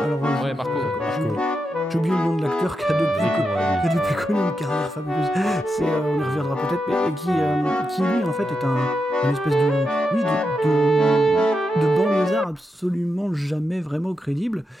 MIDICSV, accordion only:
0, 0, Header, 1, 2, 480
1, 0, Start_track
1, 0, Key_signature, 2, "minor"
1, 0, Tempo, 370370
1, 785, Time_signature, 3, 2, 24, 8
1, 16133, End_track
2, 0, Start_track
2, 0, Title_t, "Accordion"
2, 0, Program_c, 0, 21
2, 278, Note_on_c, 0, 58, 67
2, 283, Note_on_c, 0, 61, 52
2, 294, Note_on_c, 0, 66, 81
2, 527, Note_off_c, 0, 58, 0
2, 530, Note_off_c, 0, 61, 0
2, 535, Note_off_c, 0, 66, 0
2, 789, Note_on_c, 0, 47, 60
2, 1156, Note_off_c, 0, 47, 0
2, 1269, Note_on_c, 0, 59, 53
2, 1284, Note_on_c, 0, 62, 51
2, 1295, Note_on_c, 0, 66, 61
2, 1506, Note_off_c, 0, 59, 0
2, 1513, Note_off_c, 0, 62, 0
2, 1519, Note_off_c, 0, 66, 0
2, 1754, Note_on_c, 0, 59, 59
2, 1764, Note_on_c, 0, 62, 54
2, 1771, Note_on_c, 0, 66, 72
2, 1987, Note_off_c, 0, 59, 0
2, 1991, Note_off_c, 0, 62, 0
2, 1995, Note_off_c, 0, 66, 0
2, 2235, Note_on_c, 0, 52, 65
2, 2592, Note_off_c, 0, 52, 0
2, 2697, Note_on_c, 0, 59, 64
2, 2699, Note_on_c, 0, 64, 49
2, 2716, Note_on_c, 0, 68, 59
2, 2930, Note_off_c, 0, 59, 0
2, 2931, Note_off_c, 0, 64, 0
2, 2940, Note_off_c, 0, 68, 0
2, 3158, Note_on_c, 0, 59, 57
2, 3170, Note_on_c, 0, 64, 50
2, 3185, Note_on_c, 0, 68, 70
2, 3399, Note_off_c, 0, 59, 0
2, 3405, Note_off_c, 0, 64, 0
2, 3412, Note_off_c, 0, 68, 0
2, 3660, Note_on_c, 0, 42, 67
2, 4019, Note_off_c, 0, 42, 0
2, 4138, Note_on_c, 0, 57, 60
2, 4145, Note_on_c, 0, 62, 58
2, 4155, Note_on_c, 0, 66, 74
2, 4368, Note_off_c, 0, 57, 0
2, 4371, Note_off_c, 0, 62, 0
2, 4376, Note_off_c, 0, 66, 0
2, 4607, Note_on_c, 0, 57, 63
2, 4618, Note_on_c, 0, 62, 53
2, 4626, Note_on_c, 0, 66, 80
2, 4845, Note_off_c, 0, 57, 0
2, 4850, Note_off_c, 0, 62, 0
2, 4854, Note_off_c, 0, 66, 0
2, 5098, Note_on_c, 0, 43, 58
2, 5460, Note_off_c, 0, 43, 0
2, 5578, Note_on_c, 0, 59, 53
2, 5588, Note_on_c, 0, 62, 57
2, 5601, Note_on_c, 0, 67, 60
2, 5811, Note_off_c, 0, 59, 0
2, 5816, Note_off_c, 0, 62, 0
2, 5822, Note_off_c, 0, 67, 0
2, 6052, Note_on_c, 0, 59, 51
2, 6067, Note_on_c, 0, 62, 45
2, 6069, Note_on_c, 0, 67, 63
2, 6294, Note_off_c, 0, 59, 0
2, 6301, Note_off_c, 0, 62, 0
2, 6302, Note_off_c, 0, 67, 0
2, 6528, Note_on_c, 0, 50, 65
2, 6902, Note_off_c, 0, 50, 0
2, 7015, Note_on_c, 0, 57, 51
2, 7026, Note_on_c, 0, 62, 50
2, 7043, Note_on_c, 0, 66, 59
2, 7257, Note_off_c, 0, 57, 0
2, 7262, Note_off_c, 0, 62, 0
2, 7271, Note_off_c, 0, 66, 0
2, 7501, Note_on_c, 0, 57, 57
2, 7517, Note_on_c, 0, 62, 52
2, 7519, Note_on_c, 0, 66, 59
2, 7740, Note_off_c, 0, 57, 0
2, 7748, Note_off_c, 0, 62, 0
2, 7750, Note_off_c, 0, 66, 0
2, 7996, Note_on_c, 0, 43, 54
2, 8355, Note_off_c, 0, 43, 0
2, 8460, Note_on_c, 0, 59, 49
2, 8467, Note_on_c, 0, 62, 49
2, 8482, Note_on_c, 0, 67, 60
2, 8694, Note_off_c, 0, 59, 0
2, 8698, Note_off_c, 0, 62, 0
2, 8705, Note_off_c, 0, 67, 0
2, 8919, Note_on_c, 0, 59, 62
2, 8939, Note_on_c, 0, 62, 53
2, 8946, Note_on_c, 0, 67, 78
2, 9160, Note_off_c, 0, 59, 0
2, 9170, Note_off_c, 0, 62, 0
2, 9173, Note_off_c, 0, 67, 0
2, 9409, Note_on_c, 0, 42, 62
2, 9771, Note_off_c, 0, 42, 0
2, 9879, Note_on_c, 0, 58, 58
2, 9880, Note_on_c, 0, 61, 51
2, 9898, Note_on_c, 0, 66, 74
2, 10116, Note_off_c, 0, 58, 0
2, 10116, Note_off_c, 0, 61, 0
2, 10125, Note_off_c, 0, 66, 0
2, 10356, Note_on_c, 0, 58, 62
2, 10357, Note_on_c, 0, 61, 58
2, 10374, Note_on_c, 0, 66, 71
2, 10594, Note_off_c, 0, 58, 0
2, 10595, Note_off_c, 0, 61, 0
2, 10603, Note_off_c, 0, 66, 0
2, 10848, Note_on_c, 0, 47, 67
2, 11211, Note_off_c, 0, 47, 0
2, 11317, Note_on_c, 0, 59, 67
2, 11323, Note_on_c, 0, 62, 66
2, 11340, Note_on_c, 0, 66, 67
2, 11560, Note_off_c, 0, 59, 0
2, 11563, Note_off_c, 0, 62, 0
2, 11571, Note_off_c, 0, 66, 0
2, 11797, Note_on_c, 0, 59, 72
2, 11804, Note_on_c, 0, 62, 56
2, 11822, Note_on_c, 0, 66, 70
2, 12046, Note_off_c, 0, 59, 0
2, 12049, Note_off_c, 0, 62, 0
2, 12058, Note_off_c, 0, 66, 0
2, 12297, Note_on_c, 0, 50, 60
2, 12669, Note_off_c, 0, 50, 0
2, 12768, Note_on_c, 0, 57, 57
2, 12772, Note_on_c, 0, 62, 64
2, 12785, Note_on_c, 0, 66, 60
2, 13015, Note_off_c, 0, 57, 0
2, 13017, Note_off_c, 0, 62, 0
2, 13023, Note_off_c, 0, 66, 0
2, 13247, Note_on_c, 0, 57, 67
2, 13265, Note_on_c, 0, 62, 60
2, 13275, Note_on_c, 0, 66, 71
2, 13496, Note_off_c, 0, 57, 0
2, 13505, Note_off_c, 0, 62, 0
2, 13509, Note_off_c, 0, 66, 0
2, 13754, Note_on_c, 0, 49, 72
2, 14117, Note_off_c, 0, 49, 0
2, 14221, Note_on_c, 0, 57, 63
2, 14226, Note_on_c, 0, 61, 58
2, 14240, Note_on_c, 0, 64, 77
2, 14458, Note_off_c, 0, 57, 0
2, 14461, Note_off_c, 0, 61, 0
2, 14468, Note_off_c, 0, 64, 0
2, 14692, Note_on_c, 0, 57, 72
2, 14706, Note_on_c, 0, 61, 79
2, 14716, Note_on_c, 0, 64, 83
2, 14932, Note_off_c, 0, 57, 0
2, 14938, Note_off_c, 0, 61, 0
2, 14944, Note_off_c, 0, 64, 0
2, 15195, Note_on_c, 0, 50, 59
2, 15549, Note_off_c, 0, 50, 0
2, 15654, Note_on_c, 0, 57, 63
2, 15666, Note_on_c, 0, 62, 50
2, 15672, Note_on_c, 0, 66, 68
2, 15889, Note_off_c, 0, 57, 0
2, 15895, Note_off_c, 0, 62, 0
2, 15898, Note_off_c, 0, 66, 0
2, 16133, End_track
0, 0, End_of_file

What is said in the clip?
Alors je- Ouais, Marco, je- ouais. j'ai Marco. oublié, le nom de l'acteur qui a depuis qui a connu une carrière fabuleuse. C'est, euh, on y reviendra peut-être, mais et qui, euh, qui lui en fait est un, un espèce de, oui, de, de, de banlieusard absolument jamais vraiment crédible.